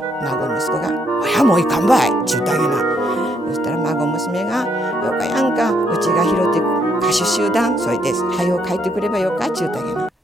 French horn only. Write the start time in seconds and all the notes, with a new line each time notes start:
0.30 D#4
0.69 A#3
1.07 D4
1.45 A#3
1.83 G#3
2.21 F#3
2.58 D#4
2.95 B3
3.35 A#3
4.53 F#3
4.91 A#3
5.68 G#3
6.83 F#3
7.20 G#3
7.58 A#3
7.98 F#3
9.19 D#3
9.57 D#3
9.96 D#3